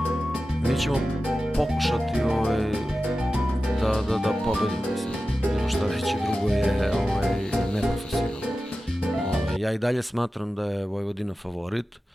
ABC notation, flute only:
X:1
M:4/4
L:1/8
Q:1/4=201
K:Bbmix
V:1 name="Flute"
_d'2 z6 | g B e g a f e g | f z2 e2 g =b z | z3 g2 b d' z |
z8 | a g f e d e f g | f z f z f z f z | [K:Dphr] z8 |]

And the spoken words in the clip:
mi ćemo pokušati ovaj, da, da, da pobedimo. Mislim, bilo šta reći drugo je ovaj, neprofesionalno. Ovaj, ja i dalje smatram da je Vojvodina favorit,